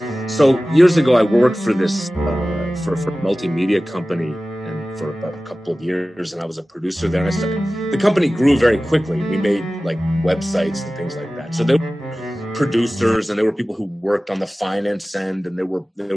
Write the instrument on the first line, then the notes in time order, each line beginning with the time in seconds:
cello
Already playing: B2
0.11 A2
0.48 B2
0.65 E3
0.83 F3
1.21 G3
1.39 A3
1.57 G3
1.98 F3
2.15 D2
2.34 F3
2.75 E3
2.94 D3
3.14 C3
3.33 B2
3.73 A2
6.96 E2
7.17 F#3
7.36 A3
7.56 G3
7.73 A3
7.92 G3
8.11 E3
8.31 F#3
8.49 D#2
8.67 C3
8.84 D#3
9.03 E3
9.20 A3
9.40 G3
9.58 F#3
9.78 E3
9.95 E2 E3
10.33 G3
10.70 C3
11.07 D3
11.26 B2
11.43 E3
11.80 D3
12.00 C3
12.18 B2
12.38 A2
12.75 B2
12.94 G2
13.11 B3